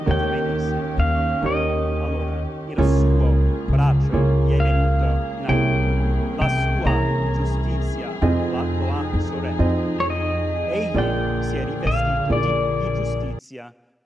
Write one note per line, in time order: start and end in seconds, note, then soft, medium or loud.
0.00 2.73 D#3 medium
0.00 2.73 G4 medium
0.00 0.12 D#5 medium
0.06 2.74 D#2 medium
0.06 0.76 D#2 medium
0.06 2.74 D#3 medium
0.06 1.26 A#3 medium
0.06 2.76 C#4 medium
0.06 1.26 D#4 medium
0.06 1.26 G4 medium
0.06 1.26 C#5 medium
0.11 0.99 G5 medium
0.98 1.32 D#2 medium
0.98 1.45 F5 medium
1.42 2.45 D#2 medium
1.42 2.61 A#3 medium
1.42 2.62 D#4 medium
1.42 2.62 G4 medium
1.42 2.62 C#5 medium
1.46 2.42 D#5 medium
2.77 3.47 C#2 medium
2.77 5.46 C#2 medium
2.77 5.45 C#3 medium
2.77 5.47 C#3 medium
2.77 8.18 A#3 medium
2.77 3.97 A#3 medium
2.77 3.97 F4 medium
2.77 13.39 G#4 medium
2.77 3.97 G#4 medium
2.77 3.97 C#5 medium
3.68 4.03 C#2 medium
4.12 5.16 C#2 medium
4.12 5.32 A#3 medium
4.12 5.32 F4 medium
4.12 5.32 G#4 medium
4.12 5.33 C#5 medium
4.60 5.53 F5 medium
5.48 6.18 C2 medium
5.48 8.18 C2 medium
5.48 8.18 C3 medium
5.48 8.20 E3 medium
5.48 6.68 A#3 medium
5.48 8.20 C#4 medium
5.48 6.68 E4 medium
5.48 6.68 G#4 medium
5.48 6.69 C#5 medium
5.48 6.40 G5 medium
6.40 6.75 C2 medium
6.40 6.88 G5 medium
6.84 7.89 C2 medium
6.84 8.05 A#3 medium
6.84 8.05 E4 medium
6.84 8.06 G#4 soft
6.84 8.06 C#5 medium
6.84 7.85 A#5 medium
8.21 10.91 F1 medium
8.21 8.91 F2 medium
8.21 10.91 F2 medium
8.21 10.93 F3 medium
8.21 9.42 C4 medium
8.21 10.94 D#4 medium
8.21 9.42 F4 medium
8.21 9.42 G#4 medium
8.21 9.43 D#5 medium
9.13 9.48 F2 medium
9.58 10.62 F2 medium
9.58 10.78 C4 medium
9.58 10.78 F4 medium
9.58 10.78 G#4 medium
9.58 10.79 D#5 medium
10.00 10.06 C#5 medium
10.10 11.01 D#5 medium
10.94 11.63 A#1 medium
10.94 13.39 A#1 medium
10.94 13.39 A#2 medium
10.94 13.39 D3 medium
10.94 12.13 A#3 medium
10.94 13.39 A#3 medium
10.94 12.14 F4 medium
10.94 12.14 G#4 medium
10.94 12.14 D5 medium
10.98 11.86 G5 medium
11.85 12.19 A#1 medium
11.85 12.28 F5 medium
12.29 13.33 A#1 medium
12.29 13.39 A#3 medium
12.29 13.39 F4 medium
12.29 13.39 G#4 medium
12.29 13.39 D5 medium
12.29 13.29 D5 medium